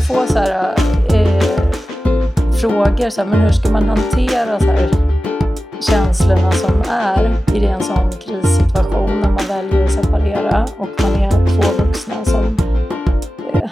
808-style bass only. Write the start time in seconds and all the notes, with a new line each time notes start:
0.30 A1
0.78 A1
1.10 F2
1.58 D2
2.05 A1
2.37 A#1
2.85 F1
3.33 F2
3.65 G1
4.13 F1
4.61 C2
4.93 D2
5.41 A1
5.88 A1
6.20 F2
6.69 D2
7.16 A1
7.48 A#1
7.96 F1
8.44 F2
8.75 G1
9.24 F1
9.71 C2
10.03 D2
10.51 A1
10.99 A1
11.31 F2
11.79 D2
12.27 A1
12.59 A#1
13.07 F1
13.54 F2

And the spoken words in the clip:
få så här, eh, frågor, så här, men hur ska man hantera så här, känslorna som är i en sån krissituation när man väljer att separera och man är två vuxna som